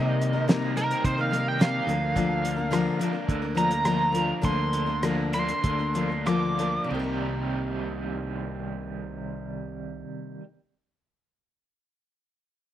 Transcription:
Already playing: C3 D#3 G3 A#3 C4 D#4 G4 A#4 D#5
0.21 D#3, closed hi-hat
0.33 A#3 D#4 A#4
0.48 C3 G3 A#3 D#4 A#4, snare, closed hi-hat
0.76 G3 A#3 C4 D#4 A#4, closed hi-hat
0.91 closed hi-hat
1.04 C3 D#3 C5, kick, closed hi-hat
1.18 A#3 D#4 A#4 F5
1.31 G3 A#3 D#4 A#4, closed hi-hat
1.48 G5
1.59 C3 G3 A#3 D#4 G4 A#4 F5, snare, closed hi-hat
1.87 D2 D3 F3 A#3 D4 A#4, closed hi-hat
2.16 D3 F3 A#3 D4 A#4, kick, closed hi-hat
2.44 D3, closed hi-hat
2.56 A#3 D4 A#4
2.71 D3 F3 A#3 D4 A#4, cross-stick, closed hi-hat
2.99 F3 A#3 D4 A#4, closed hi-hat
3.13 A#3 D4 A#4
3.28 D2 D3, kick, closed hi-hat
3.42 A#3 D4 A#4
3.55 F3 A#3 D4 A#4 A#5, closed hi-hat
3.71 A#3 D4 A#4, closed hi-hat
3.85 D3 F3 A#3 D4 F4 A#4, cross-stick, closed hi-hat
4.12 F3 A#3 D4 A#4, closed hi-hat
4.42 D2 D3 F3 A#3 D4 A#4 C6, kick, closed hi-hat
4.73 D3, closed hi-hat
4.86 A#3 D4 A#4
5.03 D3 F3 A#3 D4 A#4, cross-stick, closed hi-hat
5.32 F3 A#3 D4 A#4 C6, closed hi-hat
5.47 A#3 D4 A#4, closed hi-hat
5.63 D2 D3, kick, closed hi-hat
5.79 A#3 D4 A#4
5.94 F3 A#3 D4 A#4, closed hi-hat
6.09 A#3 D4 A#4
6.26 D3 F3 A#3 D4 F4 A#4 D6, cross-stick, closed hi-hat
6.58 F3 A#3 D4 A#4, closed hi-hat
6.84 C3
6.89 C2 C3 D#3 G3 C4 G4
6.95 A#3
6.99 D#4
7.04 A#4

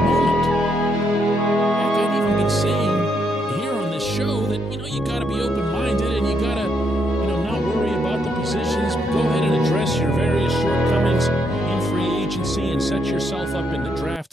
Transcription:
Already playing: E1 E2 B2 E3 G#3 B3 E4 G#4 B4 G#5 B5
0.11 E4 B5
0.24 B4
0.32 B3
0.51 G#3 G#4 G#5
0.72 B3
0.80 E5
0.93 E4
1.08 G#4
1.15 B3
1.35 G#3 B4 E5 C#6
1.57 B3
1.66 E4
1.80 E4
1.95 G#3
2.02 B3
2.24 G#1 G#2 G#3 C#4 D#4 C#5 D#5 D#6
2.49 C#4
2.55 G#3
2.70 D#4
2.85 D#4
2.93 C#4
3.15 G#3 C#5
3.36 C#4
3.44 G#4
3.56 D#4
3.73 C#5
3.80 C#4
4.02 G#1 G#2 G#3 C4 C5
4.25 C4
4.32 G#3
4.47 D#4
4.61 D#4 C5
4.69 C4
4.88 C#2 C#3 G#3 C#4 E4 G#4 C#5 C#6
5.19 G#3
5.32 G#3 E4 C#5 E6
5.46 E4
5.74 C#2 C#5 D#6
6.04 G#4
6.17 G#3 E4 C#5 D#5 C#6
6.33 C#5
6.59 C#2 E4 E5
6.90 G#3
7.04 G#3 E4 C#5
7.19 C#4
7.27 G#5
7.46 D#2 D#3 F#3 B3 F#4 B4 F#5 B5
7.75 F#3
7.88 B3 F#4 A5
7.93 B4
8.02 F#4
8.28 D#2 B4 B5
8.52 F#4 G#5
8.69 B3 F#4 B4 A5
8.90 F#5
9.07 D#2 F#4 G#5 C#6
9.33 F#3
9.47 B3 F#4 B4 B5
9.60 D#4
9.85 E1 E2 E3 G#3 B3 E4 B4 G#5
10.14 E4
10.26 B3 E4 G#4 B5
10.40 B4
10.66 E1 E2 G#4 C#5
10.85 D#5
10.94 E5
11.04 B3 E4 G#4 C#5
11.21 G#4
11.46 G#1 G#2 F#3 G#3 C4 D#4 F#4 G#4 D#5 C6
11.79 G#3
11.91 C4 F#4 G#4
12.09 F#4 C5
12.35 C#2 C#3 E3 G#3 C#4 G#4 C#5
12.39 C#2 C#3 E4 C#6
12.73 G#3
12.86 C#4 E4 G#4
13.04 E4
13.36 C#2 C#3 C#5 F#6
13.69 G#4
13.83 C#4 E4 G#4 E6
14.01 C#5

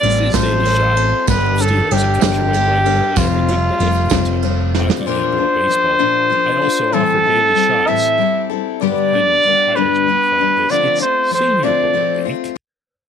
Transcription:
Already playing: D5
0.02 A1 G3 C4 F4 A4, ride
0.18 tambourine
0.33 A1 A2 F3 G3 C4 F4 A4 C5, kick, snare, ride, tambourine
0.64 G3 C4 F4 A4, ride, tambourine
0.96 G3 C4 F4 A4, ride
1.27 G1 G2 D3 G3 B3 D4 G4 B4, kick, ride, tambourine
1.59 G3 B3 D4 G4 A4, ride
1.91 G1 G3 B3 D4 G4, ride
2.21 G1 G2 D3 G3 B3 D4 G4, snare, ride, tambourine
2.53 G3 B3 D4 G4, ride, tambourine
2.84 G3 B3 D4 G4, ride
3.16 F1 F2 C3 G3 A3 C4 F4, kick, ride, tambourine
3.47 G3 A3 C4 F4, ride
3.78 F1 G3 A3 C4 F4, ride
3.95 tambourine
4.10 F1 F2 C3 G3 A3 C4 F4, kick, snare, ride, tambourine
4.26 tambourine
4.42 G3 A3 C4 F4, ride
4.74 G3 A3 C4 F4, snare
4.90 snare, tambourine
4.99 D5
5.06 A#2 F3 A#3 D4 F4 C5
5.37 A#3 D4 F4
5.68 F3 A#3 D4 F4
5.99 A#2 F3 A#3 D4 F4
6.30 F3 A#3 D4 F4
6.62 A#3 D4 F4
6.92 A2 E3 G3 C4 E4 A4
7.24 G3 C4 E4 A4
7.55 G3 C4 E4 A4
7.87 A2 E3 G3 C4 E4 A4 E5
8.18 G3 C4 E4 A4
8.50 G3 C4 E4 A4
8.81 G2 D3 G3 B3 D4 G4 D5
9.13 D4 G4
9.44 G3 B3 D4 G4
9.76 G2 D3 G3 B3 D4 G4 B4
10.07 G3 B3 D4 G4
10.38 G3 B3 D4 G4
10.70 D3 F3 A3 C4 F4 D5
11.00 A3 C4 F4 C5
11.31 F3 A3 C4 F4 C5
11.63 D3 F3 A3 C4 F4 D5
11.93 F3 A3 C4 F4
12.25 A3 C4 F4

